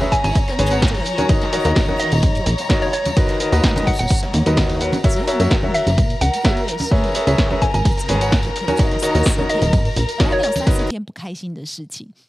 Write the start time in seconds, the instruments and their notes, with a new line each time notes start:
Already playing: violin section C#5 A#5
0.01 grand piano C#4 G#4 B4 C#5 E5, snare, tambourine, high conga
0.12 synth pluck G#5, kick, closed hi-hat, open hi-hat, shaker
0.24 analog synth bass G#1, synth pluck G#5, closed hi-hat, tambourine, shaker
0.35 kick, closed hi-hat, ride, tambourine, shaker
0.48 snare, closed hi-hat, tambourine
0.59 analog synth bass G#1, grand piano C#4 G#4 B4 C#5 G#5, closed hi-hat, open hi-hat, high conga, shaker
0.70 grand piano C#4 G#4 B4 C#5 F#5, closed hi-hat, tambourine, shaker
0.82 kick, snare, closed hi-hat, ride, tambourine, shaker
0.95 snare, closed hi-hat, tambourine
1.05 closed hi-hat, open hi-hat, shaker
1.18 grand piano D#3 F#4 A#4 C#5 G#5, closed hi-hat, tambourine, high conga, shaker
1.29 grand piano D#3 F#4 A#4 C#5 D#5, kick, closed hi-hat, ride, tambourine, shaker
1.41 snare, closed hi-hat, tambourine
1.53 grand piano D#3 F#4 A#4 C#5 D#5, closed hi-hat, open hi-hat, shaker
1.64 analog synth bass D#2, grand piano D#3 F#4 A#4 C#5 D#5, snare, closed hi-hat, tambourine, shaker
1.75 kick, snare, closed hi-hat, ride, tambourine, shaker
1.88 grand piano D#3 F#4 A#4 C#5 D#5, tambourine, high conga
1.99 synth pluck D#5, open hi-hat, shaker
2.12 analog synth bass D#1, closed hi-hat, tambourine, shaker
2.22 analog synth bass G#2, kick, closed hi-hat, ride, tambourine, shaker
2.35 closed hi-hat, tambourine
2.46 analog synth bass A#1, closed hi-hat, open hi-hat, high conga, shaker
2.58 closed hi-hat, tambourine, shaker
2.69 grand piano D#3 F#4 A#4 C#5 D#5, kick, snare, closed hi-hat, ride, tambourine, shaker
2.82 synth pluck C#5, closed hi-hat, tambourine
2.93 synth pluck C#5, closed hi-hat, open hi-hat, shaker
3.05 closed hi-hat, tambourine, high conga, shaker
3.17 grand piano D#3 F#4 A#4 B4 D#5, kick, closed hi-hat, ride, tambourine, shaker
3.28 snare, closed hi-hat, tambourine
3.40 grand piano D#3 F#4 A#4 B4 D#5, open hi-hat, shaker
3.52 analog synth bass D#2, grand piano D#3 F#4 A#4 B4 D#5, closed hi-hat, tambourine, shaker
3.63 kick, snare, closed hi-hat, ride, tambourine, shaker
3.75 grand piano D#3 F#4 A#4 B4 D#5, snare, closed hi-hat, tambourine, high conga
3.87 synth pluck F#5, kick, closed hi-hat, open hi-hat, shaker
3.99 analog synth bass D#1, synth pluck F#5, closed hi-hat, tambourine, shaker
4.10 kick, closed hi-hat, ride, tambourine, shaker
4.22 snare, closed hi-hat, tambourine
4.33 analog synth bass D#2, closed hi-hat, open hi-hat, high conga, shaker
4.46 analog synth bass D#2, grand piano D#3 F#4 A#4 B4 D#5, closed hi-hat, tambourine, shaker
4.57 kick, snare, closed hi-hat, ride, tambourine, shaker
4.69 snare, closed hi-hat, tambourine
4.81 grand piano F#3 F#4 A#4 B4 F#5, closed hi-hat, open hi-hat, shaker
4.93 closed hi-hat, tambourine, high conga, shaker
5.04 grand piano F#3 F#4 A#4 C#5 E5, violin section A#4 A#5, kick, closed hi-hat, ride, tambourine, shaker
5.16 snare, closed hi-hat, tambourine
5.27 grand piano F#3 F#4 A#4 C#5 E5, closed hi-hat, open hi-hat, shaker
5.40 analog synth bass F#2, grand piano F#3 F#4 A#4 C#5 E5, snare, closed hi-hat, tambourine, shaker
5.51 kick, snare, closed hi-hat, ride, tambourine, shaker
5.63 grand piano F#3 F#4 A#4 C#5 E5, tambourine, high conga
5.74 synth pluck E5, open hi-hat, shaker
5.87 analog synth bass F#1, closed hi-hat, tambourine, shaker
5.98 analog synth bass A#2, kick, closed hi-hat, ride, tambourine, shaker
6.10 closed hi-hat, tambourine
6.21 analog synth bass C#2, synth pluck F#5, closed hi-hat, open hi-hat, high conga, shaker
6.34 closed hi-hat, tambourine, shaker
6.45 grand piano F#4 A#4 C#5 E5, kick, snare, closed hi-hat, ride, tambourine, shaker
6.57 closed hi-hat, tambourine
6.68 closed hi-hat, open hi-hat, shaker
6.80 closed hi-hat, tambourine, high conga, shaker
6.91 grand piano C#4 G#4 B4 C#5 E5, kick, closed hi-hat, ride, tambourine, shaker
7.04 snare, closed hi-hat, tambourine
7.15 grand piano C#4 G#4 B4 C#5 E5, closed hi-hat, open hi-hat, shaker
7.27 analog synth bass C#2, grand piano C#4 G#4 B4 C#5 E5, snare, closed hi-hat, tambourine, shaker
7.38 kick, snare, closed hi-hat, ride, tambourine, shaker
7.50 grand piano C#4 G#4 B4 C#5 E5, snare, tambourine, high conga
7.62 synth pluck G#5, kick, closed hi-hat, open hi-hat, shaker
7.74 analog synth bass G#1, synth pluck G#5, closed hi-hat, tambourine, shaker
7.85 kick, closed hi-hat, ride, tambourine, shaker
7.97 snare, closed hi-hat, tambourine
8.08 analog synth bass G#1, grand piano C#4 G#4 B4 C#5 G#5, closed hi-hat, open hi-hat, high conga, shaker
8.21 grand piano C#4 G#4 B4 C#5 F#5, closed hi-hat, tambourine, shaker
8.32 kick, snare, closed hi-hat, ride, tambourine, shaker
8.45 snare, closed hi-hat, tambourine
8.56 closed hi-hat, open hi-hat, shaker
8.68 grand piano D#3 F#4 A#4 C#5 G#5, closed hi-hat, tambourine, high conga, shaker
8.79 grand piano D#3 F#4 A#4 C#5 D#5, kick, closed hi-hat, ride, tambourine, shaker
8.91 snare, closed hi-hat, tambourine
9.02 grand piano D#3 F#4 A#4 C#5 D#5, closed hi-hat, open hi-hat, shaker
9.14 analog synth bass D#2, grand piano D#3 F#4 A#4 C#5 D#5, snare, closed hi-hat, tambourine, shaker
9.26 kick, snare, closed hi-hat, ride, tambourine, shaker
9.38 grand piano D#3 F#4 A#4 C#5 D#5, tambourine, high conga
9.49 synth pluck D#5, open hi-hat, shaker
9.62 analog synth bass D#1, closed hi-hat, tambourine, shaker
9.73 analog synth bass G#2, kick, closed hi-hat, ride, tambourine, shaker
9.85 closed hi-hat, tambourine
9.96 analog synth bass A#1, closed hi-hat, open hi-hat, high conga, shaker
10.08 closed hi-hat, tambourine, shaker
10.19 grand piano D#3 F#4 A#4 C#5 D#5, kick, snare, closed hi-hat, ride, tambourine, shaker
10.32 synth pluck C#5, closed hi-hat, tambourine
10.43 synth pluck C#5, closed hi-hat, open hi-hat, shaker
10.55 closed hi-hat, tambourine, high conga, shaker
10.66 grand piano D#3 F#4 A#4 B4 D#5, kick, closed hi-hat, ride, tambourine, shaker
10.79 snare, closed hi-hat, tambourine